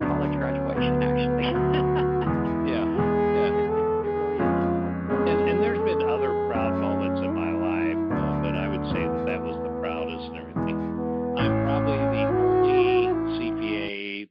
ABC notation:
X:1
M:3/4
L:1/8
Q:1/4=78
K:A
V:1 name="French horn"
D C B,2 F2 | E2 G2 A G | ^E z G2 A G | C2 E2 D2 |
B,4 z B, | C2 F2 E2 |]
V:2 name="Grand piano" clef=bass
[D,,F,B,]2 [D,,F,B,]2 [D,,F,B,]2 | [E,,G,B,]2 [E,,G,B,]4 | [^E,,G,B,C]2 [E,,G,B,C]4 | [F,,F,A,C]4 [D,,F,A,B,]2 |
[E,,E,A,B,]4 [E,,E,G,B,]2 | [A,,,A,,]2 E,4 |]